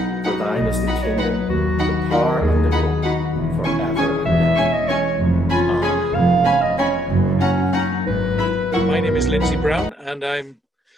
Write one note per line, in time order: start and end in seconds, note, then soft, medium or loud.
0.00 0.55 B2 soft
0.00 0.70 F#3 soft
0.00 0.40 B3 soft
0.00 0.25 D#4 soft
0.00 0.27 D#4 medium
0.09 1.02 F#4 soft
0.25 0.33 D#4 soft
0.25 0.85 D#4 soft
0.25 0.57 F#4 medium
0.25 0.34 F#5 soft
0.25 0.33 B5 soft
0.41 1.33 B3 soft
0.56 0.82 B1 soft
0.56 1.50 B2 soft
0.56 0.82 B2 soft
0.56 1.04 D#5 medium
0.71 3.35 F#3 soft
0.86 1.18 D#4 soft
0.86 0.95 D#4 soft
0.86 0.96 F#5 soft
0.86 0.94 B5 soft
1.03 1.79 F#4 soft
1.03 1.20 C#5 medium
1.18 1.26 D#4 soft
1.18 1.63 D#4 soft
1.18 1.49 B4 medium
1.18 1.27 F#5 soft
1.18 1.27 B5 soft
1.35 2.56 B3 soft
1.49 1.75 D#2 soft
1.49 1.75 D#2 medium
1.49 2.41 D#3 soft
1.49 2.13 F#4 medium
1.64 2.26 D#4 soft
1.79 1.87 D#4 soft
1.79 2.11 F#4 soft
1.79 1.88 F#5 soft
1.79 1.87 B5 soft
1.96 2.88 B4 soft
2.10 2.20 D#4 soft
2.10 2.72 F#4 soft
2.10 2.43 A#4 medium
2.10 2.19 F#5 soft
2.10 2.18 B5 soft
2.27 3.19 D#4 soft
2.42 2.67 D#2 medium
2.42 3.36 D#3 soft
2.42 3.06 G#4 medium
2.57 3.36 B3 soft
2.72 2.80 D#4 soft
2.72 3.03 F#4 soft
2.72 2.80 F#5 soft
2.72 2.80 B5 soft
2.89 3.36 B4 soft
3.03 3.13 D#4 soft
3.03 3.34 F#4 medium
3.03 3.36 F#4 soft
3.03 3.11 F#5 soft
3.03 3.13 B5 soft
3.20 3.36 D#4 soft
3.34 3.60 E1 medium
3.34 3.60 E2 medium
3.34 4.25 E3 soft
3.49 3.80 C#4 soft
3.65 3.73 C#4 soft
3.65 3.98 E4 medium
3.65 3.96 G#4 soft
3.65 3.73 G#5 soft
3.65 3.73 C#6 medium
3.82 4.11 C#4 soft
3.96 4.05 C#4 medium
3.96 4.25 G#4 medium
3.96 4.56 G#4 soft
3.96 4.05 G#5 soft
3.96 4.04 C#6 soft
4.12 4.72 C#4 soft
4.25 4.52 E1 medium
4.25 4.52 E2 medium
4.25 5.21 E3 medium
4.25 4.74 E5 medium
4.42 7.11 G#3 soft
4.56 4.65 C#4 soft
4.56 4.88 G#4 soft
4.56 4.65 G#5 soft
4.56 4.64 C#6 medium
4.73 5.04 C#4 soft
4.73 4.90 D#5 medium
4.88 4.97 C#4 medium
4.88 5.65 G#4 soft
4.88 5.19 C#5 medium
4.88 4.97 G#5 soft
4.88 4.96 C#6 soft
5.05 5.49 C#4 soft
5.20 5.45 F1 medium
5.20 5.45 F2 medium
5.20 6.12 F2 soft
5.35 5.97 B3 soft
5.49 5.58 C#4 soft
5.49 5.81 C#4 soft
5.49 5.84 F4 medium
5.49 5.58 G#5 soft
5.49 5.58 B5 medium
5.66 6.61 G#4 soft
5.82 6.44 C#4 soft
5.82 5.91 C#4 medium
5.82 6.16 G#4 medium
5.82 5.90 G#5 soft
5.82 5.91 B5 soft
5.98 6.93 B3 soft
6.13 6.39 F1 medium
6.13 7.11 F2 medium
6.13 6.40 F2 medium
6.13 6.63 F5 medium
6.29 7.11 F3 soft
6.45 6.53 C#4 soft
6.45 6.78 C#4 soft
6.45 6.54 G#5 soft
6.45 6.53 B5 medium
6.62 7.11 G#4 soft
6.62 6.78 D#5 medium
6.79 6.87 C#4 medium
6.79 7.40 C#4 soft
6.79 7.09 C#5 medium
6.79 6.87 G#5 soft
6.79 6.87 B5 soft
6.95 7.11 B3 soft
7.10 7.35 F#1 medium
7.10 7.35 F#2 medium
7.10 8.09 F#2 medium
7.25 7.90 A#3 soft
7.40 7.75 C#4 medium
7.40 7.48 C#4 soft
7.40 7.73 C#4 soft
7.40 7.49 F#5 soft
7.40 7.49 A#5 soft
7.58 8.09 F#4 soft
7.73 7.81 C#4 medium
7.73 8.09 C#4 soft
7.73 8.06 D#4 medium
7.73 7.82 F#5 soft
7.73 7.82 A#5 soft
7.91 8.09 A#3 soft
8.07 8.34 G#1 medium
8.07 8.34 G#2 medium
8.07 8.75 G#2 soft
8.07 8.73 B4 medium
8.23 8.75 B3 soft
8.38 8.46 E4 soft
8.38 8.89 E4 soft
8.38 8.47 B5 soft
8.56 8.75 B4 soft
8.72 9.01 F#1 soft
8.72 9.01 F#2 soft
8.72 9.08 F#2 soft
8.72 8.81 E4 soft
8.72 9.06 A#4 medium
8.72 8.80 F#5 soft
8.72 8.81 C#6 soft
8.91 9.08 E4 soft
8.91 9.59 F#4 soft
9.06 9.36 B1 soft
9.06 9.36 B2 soft
9.06 9.89 B2 soft
9.06 9.35 A#4 medium
9.24 9.89 B3 soft
9.33 9.42 C#5 soft
9.41 9.75 E2 soft
9.41 9.50 D#4 soft
9.41 9.77 D#4 soft
9.41 9.89 B4 medium
9.41 9.49 F#5 soft
9.41 9.50 B5 soft
9.60 9.89 F#4 soft
9.77 9.89 F#2 soft
9.77 9.85 D#4 soft
9.77 9.89 D#4 soft
9.77 9.85 F#5 soft
9.77 9.85 B5 soft